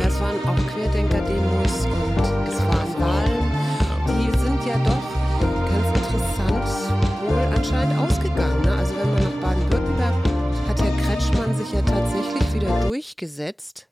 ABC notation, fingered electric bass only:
X:1
M:4/4
L:1/16
Q:1/4=112
K:Cdor
V:1 name="Fingered electric bass" clef=bass
C,,2 z C,2 z C,,2 F,,, F,,, F,,2 z B,,, F,,, ^F,,, | G,,,2 z G,,2 z D,,2 z D,, D,2 D,,2 C,,2 | C,,2 z C,2 z C,,2 F,,, F,,, F,,2 z B,,, F,,, ^F,,, | G,,,2 z G,,2 z D,,2 z D,, D,2 D,,2 C,,2 |
C,,2 z C,2 z C,,2 F,,, F,,, F,,2 D,, C,, B,,, =B,,, | C,,3 C,, z C, z C,, B,,,2 z2 D,,2 B,,,2 |]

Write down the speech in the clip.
Ja, es waren auch Querdenker-Demos und es Ja, waren. Wahlen. Ja. Die sind ja doch ganz interessant wohl anscheinend ausgegangen. Ne? Also wenn man nach Baden-Württemberg hat Herr Kretschmann sich ja tatsächlich wieder durchgesetzt.